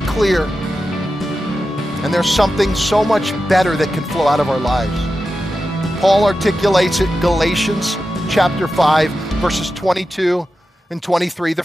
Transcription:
<<
  \new Staff \with { instrumentName = "Lead electric guitar" } { \time 4/4 \key d \major \tempo 4 = 104 d''4 fis''8 d''8 d''8 cis''4 b'8 | cis''4. d''8 cis''8 cis''8 b'8 d''8 | e''4 gis''8 e''8 e''8 cis''4 b'8~ | b'8. cis''8. cis''2 r8 |
d''8 r2. r8 | }
  \new Staff \with { instrumentName = "Overdriven electric guitar" } { \time 4/4 \key d \major <d fis a d'>8. <fis a d'>16 <d fis a d'>8 <d fis a d'>8. <fis a d'>8. <d fis a d'>8 <d fis a d'>16 <fis a d'>16 | <g, d g b d'>8. <g b d'>16 <g, d g b d'>8 <d g b d'>8. <g b d'>8. <g, d g b d'>8 <d g b d'>16 <g b d'>16 | <e gis b e'>8. <gis b e'>16 <e gis b e'>8 <e gis b e'>8. <gis b e'>8. <e gis b e'>8 <e gis b e'>16 <gis b e'>16 | <a, e a cis' e'>8. <a cis' e'>16 <a, e a cis' e'>8 <e a cis' e'>8. <a cis' e'>8. <a, e a cis' e'>8 <e a cis' e'>16 <a cis' e'>16 |
<d fis a d'>8 r2. r8 | }
  \new Staff \with { instrumentName = "Clean electric guitar" } { \clef bass \time 4/4 \key d \major <d a d'>8 d8 <d a>8 <d a d'>8 <d a>8 <d a>8 <d a d'>8 <d a>8 | <g, d g>8 <g, d g>8 g,8 <g, d>8 <g, d>8 <g, d>8 <g, d g>8 g,8 | r1 | r1 |
r1 | }
  \new Staff \with { instrumentName = "Fingered electric bass" } { \clef bass \time 4/4 \key d \major d,8 r16 fis,8 fis,8 r16 d,16 r16 d,8. fis,8 a,,16 | g,,8 e,,16 r16 g,8. g,,8 b,,8 r16 g,,16 r16 fis,,16 r16 | e,,8 r16 gis,,8 gis,,8 r16 e,,16 r16 e,,8. gis,,8 e,16 | a,,8 fis,,16 r16 a,8. a,,8 cis,8 r16 a,,16 r16 cis,16 r16 |
d,8 r2. r8 | }
  \new DrumStaff \with { instrumentName = "Drums" } \drummode { \time 4/4 <hho bd>8 bd8 hho4 <hho sn>4 hho4 | <hho bd>8 bd8 hho4 <hho sn>4 hho4 | <hho bd>8 bd8 hho4 <hho sn>4 hho8 sn8 | <hho bd>8 bd8 hho4 <hho sn>4 hho4 |
<cymc bd>4 r4 r4 r4 | }
>>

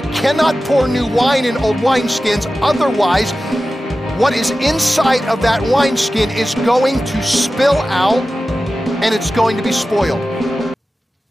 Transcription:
<<
  \new Staff \with { instrumentName = "Transistor combo organ" } { \time 4/4 \key g \minor \tempo 4 = 157 f'8 g'2 r4. | r4. c''8 bes'8 <fis' g'>4. | f'8 bes8 c'2 r8 <b' c''>8~ | <b' c''>4. bes'8 c''8 g'8 g'4 |
r2. r8 <b' c''>8~ | <b' c''>4. c''8 c''8 g'8 f'4 | r8 <fis' g'>8 c''8 d''8 <g' c''>2 | }
  \new Staff \with { instrumentName = "Overdriven electric guitar" } { \time 4/4 \key g \minor <g, d g bes d'>8 <g bes d'>8 <d g bes d'>4. <g bes d'>8 <g, d g bes d'>8 <g bes d'>8 | <c g c' ees'>8 <g c' ees'>8 <c g c' ees'>4. <g c' ees'>8 <c g c' ees'>8 <g c' ees'>8 | <c g c' ees'>8 <g c' ees'>8 <c g c' ees'>4. <g c' ees'>8 <c g c' ees'>8 <g c' ees'>8 | <g, d g bes d'>8 <g bes d'>8 <d g bes d'>4. <g bes d'>8 <g, d g bes d'>8 <g bes d'>8 |
<g, d g bes d'>8 <g bes d'>8 <d g bes d'>4. <g bes d'>8 <g, d g bes d'>8 <g bes d'>8 | <f, c f a c'>8 <f a c'>8 <c f a c'>4. <f a c'>8 <f, c f a c'>8 <f a c'>8 | <f, c f a c'>8 <f a c'>8 <c f a c'>4. <f a c'>8 <f, c f a c'>8 <f a c'>8 | }
  \new DrumStaff \with { instrumentName = "Drums" } \drummode { \time 4/4 <bd cymr>8 cymr8 <cymr sn>8 cymr8 <bd cymr>8 <bd cymr>8 <cymr sn>8 cymr8 | <bd cymr>8 cymr8 <cymr sn>8 cymr8 <bd cymr>8 <bd cymr>8 <cymr sn>8 cymr8 | <bd cymr>8 cymr8 <cymr sn>8 cymr8 <bd cymr>8 <bd cymr>8 sn8 sn8 | <cymc bd>8 cymr8 <cymr sn>8 cymr8 <bd cymr>8 <bd cymr>8 <cymr sn>8 cymr8 |
<bd cymr>8 cymr8 <cymr sn>8 cymr8 <bd cymr>8 <bd cymr>8 <cymr sn>8 cymr8 | <bd cymr>8 cymr8 <cymr sn>8 cymr8 <bd cymr>8 <bd cymr>8 <cymr sn>8 cymr8 | <bd cymr>8 cymr8 <cymr sn>8 cymr8 <bd sn>4 sn8 sn8 | }
>>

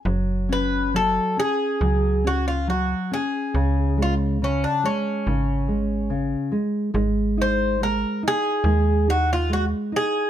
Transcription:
<<
  \new Staff \with { instrumentName = "Bouzouki" } { \time 4/4 \key cis \phrygian \tempo 4 = 70 r8 b'8 a'8 gis'4 fis'16 eis'16 fis'8 gis'8~ | gis'8 eis'8 cis'16 d'16 cis'2 r8 | r8 bis'8 ais'8 gis'4 fis'16 eis'16 fis'8 gis'8 | }
  \new Staff \with { instrumentName = "Nylon-string guitar" } { \clef bass \time 4/4 \key cis \phrygian fis8 cis'8 fis8 cis'8 fis8 cis'8 fis8 cis'8 | cis8 gis8 cis8 gis8 cis8 gis8 cis8 gis8 | gis8 dis'8 gis8 dis'8 gis8 dis'8 gis8 dis'8 | }
  \new Staff \with { instrumentName = "FM bass" } { \clef bass \time 4/4 \key cis \phrygian fis,,2 cis,2 | cis,2 gis,,2 | gis,,2 dis,2 | }
>>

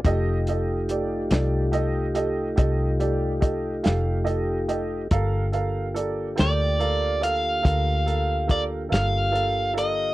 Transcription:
<<
  \new Staff \with { instrumentName = "Overdriven electric guitar" } { \time 12/8 \key f \mixolydian \tempo 4. = 47 r1. | r4. d''4 f''4. d''8 f''4 ees''8 | }
  \new Staff \with { instrumentName = "Upright piano" } { \time 12/8 \key f \mixolydian <g' a' ees''>8 <g' a' ees''>8 <g' a' d''>8 <g' a' d''>8 <g' a' ees''>8 <g' a' ees''>8 <g' a' ees''>8 <g' a' d''>8 <g' a' ees''>8 <g' a' f''>8 <g' a' ees''>8 <g' a' ees''>8 | <a' bes' f''>8 <a' bes' f''>8 <a' bes' d''>8 <a' bes' g''>8 <a' bes' f''>8 <a' bes' f''>8 <a' bes' f''>8 <a' bes' f''>8 <a' bes' f''>8 <a' bes' f''>8 <a' bes' f''>8 <a' bes' f''>8 | }
  \new Staff \with { instrumentName = "Tonewheel organ" } { \time 12/8 \key f \mixolydian <a ees' f' g'>1. | <d bes f' g'>1. | }
  \new Staff \with { instrumentName = "Fingered electric bass" } { \clef bass \time 12/8 \key f \mixolydian f,,4. c,4. c,4. f,,4. | g,,4. d,4. d,4. g,,4. | }
  \new DrumStaff \with { instrumentName = "Drums" } \drummode { \time 12/8 <hh bd>8 hh8 hh8 <hh sn>8 hh8 hh8 <hh bd>8 hh8 <hh bd>8 <hh sn>8 hh8 hh8 | <hh bd>8 hh8 hh8 <hh sn>8 hh8 hh8 <hh bd>8 hh8 <hh bd>8 <hh sn>8 hh8 hh8 | }
>>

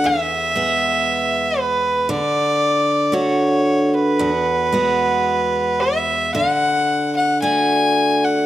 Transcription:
<<
  \new Staff \with { instrumentName = "Fiddle" } { \time 4/4 \key e \mixolydian \tempo 4 = 56 e''4. b'8 d''4 cis''8. b'16~ | b'4. e''8 fis''8. fis''16 gis''8. fis''16 | }
  \new Staff \with { instrumentName = "Steel-string acoustic guitar" } { \time 4/4 \key e \mixolydian <e, gis'>8 <gis b gis'>4. d4 <a d' fis'>4 | <e, fis'>8 <gis b fis'>4. d4 <a d' fis'>4 | }
>>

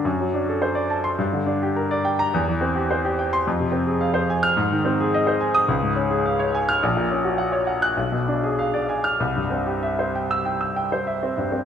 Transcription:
\new Staff \with { instrumentName = "Grand piano" } { \time 4/4 \key g \dorian \tempo 4 = 105 << { r4. r16 c'''16 r4. r16 bes''16 | \key c \phrygian r4. r16 c'''16 r4. r16 f'''16 | r4. r16 ees'''16 r4. r16 f'''16 | r4. r16 ges'''16 r4. r16 f'''16 |
r4. r16 e'''8 r4. r16 | } \\ { fis,16 fis16 d'16 a'16 c''16 d''16 a''8 g,16 d16 d'16 g'16 bes'16 d''16 g''8 | e,16 e16 c'16 g'16 c''16 g'16 g''8 f,16 c16 c'16 aes'16 f''16 c''16 aes''8 | aes,16 ees16 c'16 aes'16 ees''16 c''16 aes''8 des,16 aes,16 des'16 aes'16 f''16 des''16 aes''8 | bes,,16 bes,16 des'16 ges'16 ges''16 des''16 ges''8 b,,16 b,16 d'16 gis'16 f''16 d''16 gis''8 |
c,16 g,16 c'16 g'16 e''16 c''16 g''8 g''16 e'''16 g''16 c''16 e''16 c'16 g,16 c'16 | } >> }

